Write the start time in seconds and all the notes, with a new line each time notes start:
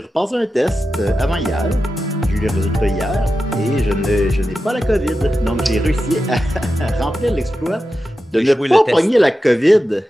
0.68 E2 D3 G3 E4 G4 D5 E5, kick, low conga, shaker
0.81 shaker
0.94 cross-stick, open hi-hat, high conga, shaker
1.07 E2 G4 D5 E5, kick, shaker
1.19 kick, shaker
1.33 cross-stick, shaker
1.45 D2 G4 D5 E5, cross-stick, open hi-hat, shaker
1.59 shaker
1.71 kick, low conga, shaker
1.84 cross-stick, shaker
1.97 open hi-hat, high conga, shaker
2.10 shaker
2.22 E2 G#3, kick, low conga, shaker
2.36 high conga, shaker
2.49 E2, open hi-hat, high conga, shaker
2.62 shaker
2.75 A1 A3 G4 A4 D5 G5, kick, low conga, shaker
2.88 shaker
3.01 cross-stick, open hi-hat, high conga, shaker
3.14 A1 A4 D5 G5, kick, shaker
3.26 kick, shaker
3.40 cross-stick, shaker
3.52 A2 A4 D5 G5, cross-stick, open hi-hat, shaker
3.66 shaker
3.78 kick, low conga, shaker
3.91 cross-stick, shaker
4.04 A1, open hi-hat, high conga, shaker
4.17 shaker
4.29 C#3 G3 F4, kick, low conga, shaker
4.43 high conga, shaker
4.56 cross-stick, open hi-hat, high conga, shaker
4.69 shaker
4.81 D2 B2 C3 F#3 E4 F#4 B4 C5 E5, kick, low conga, shaker
4.95 shaker
5.08 cross-stick, open hi-hat, high conga, shaker
5.21 D2 F#4 B4 C5 E5, kick, shaker
5.33 kick, shaker
5.47 cross-stick, shaker
5.59 C2 F#4 B4 C5 E5, cross-stick, open hi-hat, shaker
5.73 shaker
5.85 kick, low conga, shaker
5.98 cross-stick, shaker
6.11 open hi-hat, high conga, shaker
6.24 shaker
6.36 D2, kick, low conga, shaker
6.50 high conga, shaker
6.63 E2 B2, open hi-hat, high conga, shaker
6.76 shaker
6.88 E2 B4 C5 E5, kick, low conga, shaker
7.02 shaker
7.14 cross-stick, open hi-hat, high conga, shaker
7.27 E2 B4 C5 E5, kick, shaker
7.40 kick, shaker
7.54 cross-stick, shaker
7.66 E3 B4 C5 E5, cross-stick, open hi-hat, shaker
7.80 shaker
7.92 kick, low conga, shaker
8.05 cross-stick, mid tom, shaker
8.18 E2, open hi-hat, high conga, shaker
8.31 mid tom, shaker
8.43 E2, kick, snare, low conga, shaker
8.53 snare
8.57 high conga, shaker
8.61 snare
8.70 D2, snare, open hi-hat, high conga, shaker
8.79 snare
8.83 C2, snare, shaker